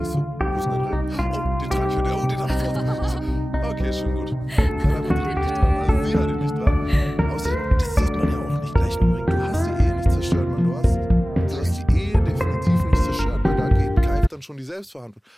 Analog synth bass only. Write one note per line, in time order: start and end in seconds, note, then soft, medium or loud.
0.14 0.24 D3 medium
0.41 0.50 C2 loud
0.67 0.76 C3 loud
0.93 1.02 C2 medium
1.19 1.29 C2 loud
1.45 1.55 C2 loud
1.71 1.81 C2 medium
1.97 2.07 C2 loud
2.23 2.33 C3 medium
2.50 2.59 C2 loud
2.76 2.85 C3 loud
3.02 3.11 C2 loud
3.28 3.37 C2 loud
3.54 3.63 C2 loud
3.80 3.90 C2 medium
4.06 4.16 C2 loud
4.32 4.42 C3 medium
4.58 4.68 D2 loud
4.84 4.94 D3 loud
5.10 5.20 D2 loud
5.36 5.46 D2 loud
5.63 5.72 D2 loud
5.89 5.98 D2 loud
6.15 6.24 D2 loud
6.41 6.50 D3 medium
6.67 6.77 D2 loud
6.93 7.03 D3 loud
7.19 7.29 D2 medium
7.45 7.55 D2 loud
7.71 7.81 D2 loud
7.97 8.07 D2 medium
8.23 8.33 D2 loud
8.49 8.59 D3 loud
8.76 8.85 F2 loud
9.02 9.11 F3 loud
9.28 9.37 F2 loud
9.54 9.64 F2 loud
9.80 9.90 F2 loud
10.06 10.16 F2 loud
10.32 10.42 F2 loud
10.58 10.68 F3 loud
10.84 10.94 F2 loud
11.10 11.20 F3 loud
11.36 11.46 F2 medium
11.62 11.72 F2 loud
11.89 11.98 F2 loud
12.15 12.24 F2 loud
12.41 12.50 F2 loud
12.67 12.76 F3 medium
12.93 13.03 G1 loud
13.19 13.29 G1 loud
13.32 13.42 G1 loud
13.45 13.55 G1 loud
13.71 13.81 G2 medium
14.10 14.20 G1 loud
14.23 14.28 G1 medium